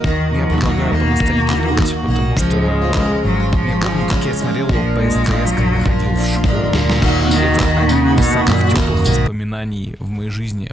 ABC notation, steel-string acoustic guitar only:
X:1
M:4/4
L:1/16
Q:"Swing 16ths" 1/4=103
K:Ebm
V:1 name="Steel-string acoustic guitar"
[E,B,EG]3 [B,EG] [E,B,EG]2 [E,B,EG] [B,EG] [E,B,EG] [B,EG] [E,B,EG] [B,EG] [E,B,EG] [B,EG] [E,B,EG]2 | [D,F,A,DF]3 [A,DF] [D,F,A,DF]2 [F,A,DF] [A,DF] [F,A,DF] [A,DF] [F,A,DF] [A,DF] [D,F,A,DF]2 [F,A,DF]2 | [B,,F,B,=DF]3 [B,DF] [B,,F,B,DF]2 [F,B,DF] [B,DF] [F,B,DF] [B,DF] [F,B,DF] [B,DF] [B,,F,B,DF]2 [F,B,DF]2 | [E,B,EG] [B,EG] [E,B,EG] [B,EG] [E,B,EG] [B,EG]2 [B,EG]2 [B,EG] [E,B,EG] [B,EG] [E,B,EG]2 [E,B,EG]2 |]